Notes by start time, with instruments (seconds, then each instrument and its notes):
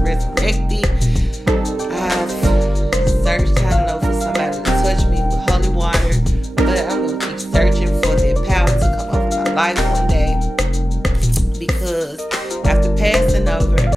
Already playing: sub bass D#1, synth keys G3 C4 D#4 A#4, soft synth lead G5
0.06 shaker
0.20 shaker
0.37 sub bass F1, finger snap, cross-stick, shaker
0.52 shaker
0.70 shaker
0.83 sub bass D#1, finger snap, kick, cross-stick, shaker
1.01 mid tom, shaker
1.16 kick, shaker
1.33 shaker
1.46 synth keys G3 C4 D#4 A4, finger snap, kick, cross-stick, shaker
1.65 shaker
1.79 synth keys D5 G5, shaker
1.97 synth keys C5 F5, shaker
2.11 synth keys A#4 D#5, clap, open hi-hat, shaker
2.29 synth keys G4 C5, shaker
2.42 sub bass G1, synth keys G3 D4 F4 A#4, soft synth lead D5, kick, shaker
2.61 shaker
2.75 shaker
2.93 sub bass F1, soft synth lead C5, finger snap, cross-stick, shaker
3.07 kick, shaker
3.25 soft synth lead D5, shaker
3.39 sub bass G1, kick, shaker
3.56 finger snap, cross-stick, mid tom, shaker
3.71 soft synth lead F5, kick, shaker
3.88 shaker
4.02 synth keys G3 D4 F4 A#4, kick, shaker
4.21 soft synth lead F5, shaker
4.34 synth keys G3 D4 F4 C5, finger snap, cross-stick, shaker
4.52 shaker
4.65 sub bass D#1, synth keys F#3 C4 D#4 A#4, soft synth lead G5, clap, open hi-hat, shaker
4.72 synth keys G3
4.84 shaker
4.99 kick, shaker
5.16 shaker
5.31 shaker
5.48 sub bass F1, finger snap, kick, cross-stick, shaker
5.63 shaker
5.80 shaker
5.94 sub bass D#1, finger snap, kick, cross-stick, clap, open hi-hat, shaker
6.12 mid tom, shaker
6.26 kick, shaker
6.44 shaker
6.57 synth keys G3 C4 D#4 A#4, finger snap, kick, cross-stick, shaker
6.76 shaker
6.89 synth keys G3 C4 D#4 A#4, shaker
7.08 shaker
7.22 clap, shaker
7.40 shaker
7.53 sub bass G1, synth keys G3 D4 F4 A#4, soft synth lead D5, kick, shaker
7.72 shaker
7.86 shaker
8.03 sub bass F1, soft synth lead C5, finger snap, cross-stick, shaker
8.18 kick, shaker
8.36 soft synth lead D5, shaker
8.50 sub bass G1, kick, shaker
8.67 finger snap, cross-stick, mid tom, shaker
8.81 soft synth lead F5, kick, shaker
8.99 shaker
9.12 synth keys G3 D4 F4 A#4, kick, shaker
9.31 soft synth lead F5, shaker
9.44 synth keys G3 D4 F4 A#4, finger snap, cross-stick, shaker
9.63 shaker
9.76 sub bass D#1, synth keys G3 C4 D#4 A#4, soft synth lead G5, clap, open hi-hat, shaker
9.95 shaker
10.09 kick, shaker
10.27 shaker
10.41 shaker
10.59 sub bass F1, finger snap, cross-stick, shaker
10.73 shaker
10.91 shaker
11.05 sub bass D#1, finger snap, kick, cross-stick, shaker
11.23 mid tom, shaker
11.37 kick, shaker
11.54 shaker
11.69 finger snap, kick, cross-stick, shaker
11.87 shaker
12.01 shaker
12.18 synth keys A#4 D#5, shaker
12.32 synth keys G4 C5, clap, open hi-hat, shaker
12.50 synth keys F4 A#4, shaker
12.63 sub bass G1, synth keys G3 D4 F4 A#4, soft synth lead D5, kick, shaker
12.82 shaker
12.97 shaker
13.14 sub bass F1, soft synth lead C5, finger snap, cross-stick, shaker
13.28 kick, shaker
13.46 soft synth lead D5, shaker
13.60 sub bass G1, kick, shaker
13.78 finger snap, cross-stick, mid tom, shaker
13.87 soft synth lead F5